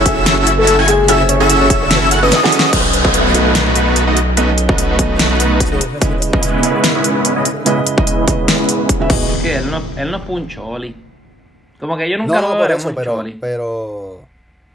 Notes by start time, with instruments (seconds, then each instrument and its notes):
Already playing: sub bass F#1, felt piano F#3 C#4 G#4 A4 E5
0.04 felt piano F#3 C#4 A4 G#5, supersaw synth C#4 E4 F#4 A4 E5, digital synth lead E6, kick, closed hi-hat
0.08 felt piano E5
0.26 snare, closed hi-hat
0.38 supersaw synth C#4 E4 F#4 A4 E5, digital synth lead E6
0.47 closed hi-hat
0.58 soft synth lead A4
0.67 closed hi-hat
0.79 supersaw synth C#4 E4 F#4 A4 G#5, digital synth lead G#6
0.88 soft synth lead G#4, closed hi-hat
1.07 felt piano F#3 C#4 G#4 A4 E5, supersaw synth C#4 E4 F#4 A4 E5, digital synth lead E6, closed hi-hat
1.29 soft synth lead C#5, closed hi-hat
1.39 felt piano F#3 C#4 G#4 A4 E5, supersaw synth C#4 E4 F#4 A4 E5, digital synth lead E6
1.50 closed hi-hat
1.61 soft synth lead C#5
1.68 felt piano F#3 C#4 G#4 A4, digital synth lead E6, kick, closed hi-hat
1.72 felt piano E5
1.91 snare, closed hi-hat
2.02 supersaw synth C#4 E4 F#4 A4 E5, digital synth lead E6
2.11 supersaw synth C#4 E4 F#4 A4 F#5, digital synth lead F#6, closed hi-hat
2.22 supersaw synth C#4 E4 F#4 A4 D#5, soft synth lead B4, digital synth lead D#6
2.32 snare, closed hi-hat
2.42 felt piano F#3 C#4 G#4 A4 F#5, supersaw synth C#4 E4 F#4 A4 D#5, digital synth lead D#6, snare
2.52 closed hi-hat
2.59 snare
2.72 sub bass B1, felt piano B2 F#3 C#4 A4 D#5, supersaw synth A3 B3 D#4 F#4 B4, kick, closed hi-hat, crash, downlifter
2.93 closed hi-hat
3.04 felt piano B2 F#3 C#4 A4 D#5, supersaw synth A3 B3 D#4 F#4 B4, kick
3.14 closed hi-hat
3.32 felt piano B2 F#3 C#4 A4 D#5, supersaw synth A3 B3 D#4 F#4 B4, closed hi-hat
3.55 snare, closed hi-hat
3.66 supersaw synth A3 B3 D#4 F#4 B4
3.75 closed hi-hat
3.96 closed hi-hat
4.07 supersaw synth A3 B3 D#4 F#4 D#5
4.17 closed hi-hat
4.36 felt piano B2 F#3 C#4 A4 D#5, supersaw synth A3 B3 D#4 F#4 B4, closed hi-hat
4.58 closed hi-hat
4.68 felt piano B2 F#3 C#4 A4 D#5, supersaw synth A3 B3 D#4 F#4 B4, kick
4.78 closed hi-hat
4.97 felt piano B2 F#3 C#4 A4, supersaw synth A3 B3 D#4 F#4 B4, kick, closed hi-hat
5.01 felt piano D#5
5.19 snare, closed hi-hat
5.31 supersaw synth A3 B3 D#4 F#4 B4
5.40 closed hi-hat
5.60 kick, closed hi-hat
5.72 supersaw synth A3 B3 D#4 F#4 D#5
5.81 closed hi-hat
6.00 felt piano C#3 G#3 E4 B4 D#5, supersaw synth G#3 B3 C#4 E4 B4, kick, closed hi-hat
6.22 closed hi-hat
6.32 felt piano C#3 G#3 E4 B4 D#5, supersaw synth G#3 B3 C#4 E4 B4, kick
6.43 closed hi-hat
6.61 felt piano C#3 G#3 E4 B4 D#5, supersaw synth G#3 B3 C#4 E4 B4, closed hi-hat
6.84 snare, closed hi-hat
6.95 supersaw synth G#3 B3 C#4 E4 B4
7.04 closed hi-hat
7.25 closed hi-hat
7.36 supersaw synth G#3 B3 C#4 E4 D#5
7.45 closed hi-hat
7.65 felt piano C#3 G#3 E4 B4 D#5, supersaw synth G#3 B3 C#4 E4 B4, closed hi-hat
7.87 closed hi-hat
7.97 felt piano C#3 G#3 E4 B4 D#5, supersaw synth G#3 B3 C#4 E4 B4, kick
8.07 closed hi-hat
8.26 felt piano C#3 G#3 E4 B4, supersaw synth B3 B4, kick, closed hi-hat
8.30 felt piano D#5
8.48 snare, closed hi-hat
8.59 supersaw synth G#3 B3 C#4 E4 B4
8.69 closed hi-hat
8.89 kick, closed hi-hat
8.99 felt piano C#3 G#3 E4 B4 E5, supersaw synth G#3 B3 C#4 E4 D#5
9.07 sub bass E1, felt piano E3 B3 F#4, supersaw synth B3 D#4 E4 G#4 D#5, kick, crash, impact
9.11 felt piano G#4 D#5